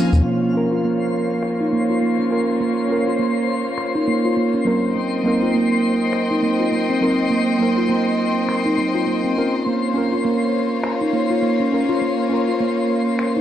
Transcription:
0.00 0.12 F3 medium
0.00 0.21 F#3 medium
0.00 0.51 A#3 medium
0.00 0.52 C#4 medium
0.00 0.52 F4 medium
0.00 0.21 C5 medium
0.00 0.21 D#5 medium
0.00 0.26 F5 medium
0.00 0.23 G#5 medium
0.13 0.21 D#2 loud
0.13 darbuka dum medium
0.13 shaker soft
0.25 0.70 A#3 medium
0.25 4.92 A#3 medium
0.25 4.92 F4 medium
0.25 13.40 C5 medium
0.25 4.92 C#5 medium
0.25 13.40 C6 medium
0.53 2.27 C#4 medium
0.53 2.28 F4 medium
0.53 2.29 A#4 medium
0.72 0.83 F4 medium
0.84 1.00 A#3 medium
1.43 finger snap medium
1.61 1.72 D#4 medium
1.73 1.89 A#3 medium
1.90 2.01 F4 medium
2.02 2.18 A#3 medium
2.19 2.30 C#4 medium
2.30 2.86 C#4 medium
2.30 2.87 F4 medium
2.30 2.87 A#4 medium
2.60 3.05 A#3 medium
2.88 4.62 C#4 medium
2.88 4.63 F4 medium
2.92 4.64 A#4 medium
3.07 3.19 F4 medium
3.19 3.36 A#3 medium
3.78 finger snap medium
3.95 4.07 D#4 medium
4.08 4.24 A#3 medium
4.25 4.36 F4 medium
4.37 4.53 A#3 medium
4.54 4.65 C#4 medium
4.65 5.21 F#3 medium
4.65 5.22 A#3 medium
4.65 5.22 C4 medium
4.65 5.22 D#4 medium
4.65 5.22 A#4 medium
4.95 5.40 A#3 medium
4.95 9.62 C4 medium
4.95 9.62 D#5 medium
4.95 9.62 G5 medium
5.23 6.98 F#3 medium
5.23 6.98 A#3 medium
5.23 6.99 C4 medium
5.23 6.99 D#4 medium
5.27 7.00 A#4 medium
5.42 5.54 F4 medium
5.54 5.71 A#3 medium
6.13 finger snap medium
6.31 6.42 D#4 medium
6.43 6.59 A#3 medium
6.60 6.71 F4 medium
6.72 6.88 A#3 medium
6.89 7.01 C4 medium
7.01 7.57 F#3 medium
7.01 7.57 A#3 medium
7.01 7.58 C4 medium
7.01 7.58 D#4 medium
7.01 7.58 A#4 medium
7.30 7.76 A#3 medium
7.58 9.33 F#3 medium
7.58 9.33 A#3 medium
7.58 9.34 C4 medium
7.58 9.34 D#4 medium
7.62 9.35 A#4 medium
7.78 7.89 F4 medium
7.89 8.06 A#3 medium
8.49 finger snap medium
8.66 8.77 D#4 medium
8.77 8.94 A#3 medium
8.95 9.06 F4 medium
9.07 9.24 A#3 medium
9.24 9.36 C4 medium
9.36 9.92 C#4 medium
9.36 9.93 F4 medium
9.36 9.93 A#4 medium
9.66 10.11 A#3 medium
9.66 13.40 A#3 medium
9.66 13.40 F4 medium
9.66 13.40 C#5 medium
9.94 11.68 C#4 medium
9.94 11.69 F4 medium
9.94 11.70 A#4 medium
10.13 10.24 F4 medium
10.25 10.41 A#3 medium
10.84 finger snap medium
11.01 11.13 D#4 medium
11.13 11.30 A#3 medium
11.30 11.42 F4 medium
11.42 11.59 A#3 medium
11.60 11.71 C#4 medium
11.72 12.28 C#4 medium
11.72 12.28 F4 medium
11.72 12.29 A#4 medium
11.89 12.01 F4 medium
12.02 12.46 A#3 medium
12.29 13.40 C#4 medium
12.29 13.40 F4 medium
12.29 13.40 A#4 medium
12.48 12.60 F4 medium
12.61 12.77 A#3 medium
13.19 finger snap medium
13.36 13.40 D#4 medium

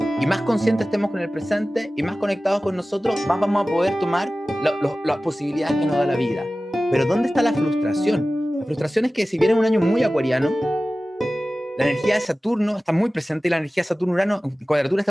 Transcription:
0.00 0.13 C3 medium
0.00 0.18 D4 medium
0.00 2.03 E4 medium
0.17 0.59 B2 medium
0.60 0.80 A2 medium
0.79 1.37 G2 medium
0.79 3.05 D4 medium
1.41 1.99 G2 medium
2.02 2.60 G2 medium
2.02 3.04 G4 soft
2.63 3.21 G2 medium
3.06 3.16 B3 soft
3.06 3.67 G4 medium
3.16 3.24 D4 soft
3.26 3.83 G2 medium
3.26 5.52 D4 soft
3.67 3.87 A#4 medium
3.87 4.44 G2 medium
3.87 4.47 G4 medium
4.48 5.06 G2 medium
4.48 5.71 G4 loud
5.09 5.67 G2 medium
5.53 5.69 D4 soft
5.69 6.28 D3 medium
5.69 7.95 F#3 soft
5.69 5.91 D4 medium
5.92 6.12 F4 medium
6.14 6.74 A#4 medium
6.31 6.89 D3 medium
6.74 6.94 F4 medium
6.95 7.52 D3 medium
6.95 7.15 A#4 medium
7.15 7.35 F4 medium
7.35 7.55 D4 medium
7.54 8.12 D3 medium
7.54 8.78 D4 loud
7.96 8.16 F#3 soft
8.16 8.73 D3 medium
8.77 9.35 D3 medium
9.38 9.96 D3 medium
9.38 9.81 A4 loud
9.82 10.41 E4 medium
9.99 10.57 D3 medium
10.42 10.62 D4 soft
10.42 11.20 A4 medium
10.62 11.19 D3 medium
10.62 12.25 F#4 soft
11.21 11.80 D3 medium
11.21 11.80 B4 medium
11.81 12.25 D3 medium
11.81 12.02 B4 medium
12.04 12.25 B4 medium

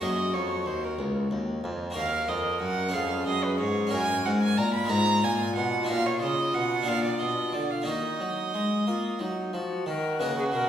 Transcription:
0.00 0.36 F#2 medium
0.00 0.31 F#2 medium
0.00 0.31 A#3 soft
0.00 1.91 F#4 soft
0.00 1.64 F#4 medium
0.00 1.92 A#4 soft
0.00 0.35 D#5 medium
0.33 0.63 F2 soft
0.33 0.68 F2 medium
0.33 0.68 C#5 medium
0.66 0.95 D#2 soft
0.66 0.97 D#2 medium
0.66 0.86 C5 medium
0.84 0.99 A#4 medium
0.98 1.30 C#2 medium
0.98 1.28 C#2 medium
1.30 1.63 D#2 medium
1.30 1.60 D#2 soft
1.63 1.95 F2 medium
1.63 1.93 F2 medium
1.90 2.25 A#3 soft
1.90 2.89 F#4 medium
1.90 2.90 A#4 medium
1.95 2.28 D#2 medium
1.95 2.25 D#2 medium
1.95 2.90 A#4 medium
1.95 2.30 F5 medium
2.28 2.58 F2 medium
2.28 2.60 F2 medium
2.28 2.60 D#5 medium
2.60 2.90 F#2 soft
2.60 2.95 F#2 medium
2.60 2.95 F#5 medium
2.88 3.86 C#4 medium
2.88 3.87 G#4 medium
2.93 3.23 F2 medium
2.93 3.26 F2 medium
2.93 3.93 G#4 medium
2.93 3.26 F5 medium
3.26 3.56 F#2 medium
3.26 3.62 F#2 medium
3.26 3.46 D#5 medium
3.44 3.59 B4 medium
3.59 3.88 G#2 medium
3.59 3.92 G#2 medium
3.59 3.91 C#5 medium
3.87 4.21 C#4 medium
3.87 4.86 F#4 soft
3.87 4.86 A#4 medium
3.91 4.21 F#2 medium
3.91 4.25 F#2 medium
3.91 4.92 A#4 medium
3.91 4.27 G#5 loud
4.25 4.54 G#2 medium
4.25 4.57 G#2 medium
4.25 4.41 F#5 medium
4.43 4.59 G#5 medium
4.57 4.87 A#2 medium
4.57 4.92 A#2 medium
4.57 4.73 A#5 medium
4.74 4.91 B5 medium
4.84 5.19 G#3 medium
4.84 5.20 B3 medium
4.84 5.21 D#4 medium
4.89 5.20 G#2 medium
4.89 5.23 G#2 medium
4.89 7.90 F4 medium
4.89 5.85 G#4 medium
4.89 5.25 A#5 loud
5.23 5.52 A#2 medium
5.23 5.59 A#2 medium
5.23 5.55 G#5 medium
5.55 5.85 B2 medium
5.55 5.89 B2 medium
5.55 5.88 F#5 medium
5.83 6.81 A#3 medium
5.83 6.82 D#4 soft
5.83 6.83 F#4 medium
5.88 6.18 A#2 medium
5.88 6.22 A#2 medium
5.88 6.07 F5 medium
6.06 6.21 C#5 medium
6.20 6.50 C#3 medium
6.20 6.54 C#3 medium
6.20 6.55 D#5 medium
6.53 6.83 B2 medium
6.53 6.87 B2 medium
6.53 6.89 F#5 medium
6.82 7.81 A#3 medium
6.82 7.82 D4 soft
6.82 7.83 G#4 medium
6.87 7.17 A#2 medium
6.87 7.20 A#2 medium
6.87 7.04 F5 medium
7.04 7.21 D5 medium
7.19 7.50 B2 medium
7.19 7.54 B2 medium
7.19 7.55 D#5 medium
7.53 7.83 D3 soft
7.53 7.87 D3 medium
7.53 7.72 D5 medium
7.71 7.86 F5 medium
7.82 8.49 A#3 soft
7.82 9.82 D#4 soft
7.82 9.82 F#4 soft
7.86 8.17 D#3 medium
7.86 8.20 D#3 medium
7.86 8.62 D#4 medium
7.86 9.51 D#5 medium
8.20 8.50 F#3 soft
8.20 8.53 F#3 medium
8.54 8.84 G#3 soft
8.54 8.86 G#3 medium
8.87 9.17 A#3 medium
8.87 9.20 A#3 medium
8.87 9.22 F4 medium
9.19 9.50 F#3 soft
9.19 9.53 F#3 medium
9.19 9.56 D#4 medium
9.53 9.84 F3 soft
9.53 9.86 F3 medium
9.53 9.88 F#4 medium
9.86 10.22 D#3 medium
9.86 10.16 D#3 medium
9.86 10.69 F#4 medium
9.86 10.21 A#4 loud
10.19 10.50 C#3 medium
10.19 10.55 C#3 medium
10.19 10.44 A#3 soft
10.19 10.69 D#4 soft
10.19 10.69 F#4 medium
10.19 10.36 B4 loud
10.38 10.44 G#4 medium
10.52 10.69 B2 medium
10.52 10.69 A#4 medium

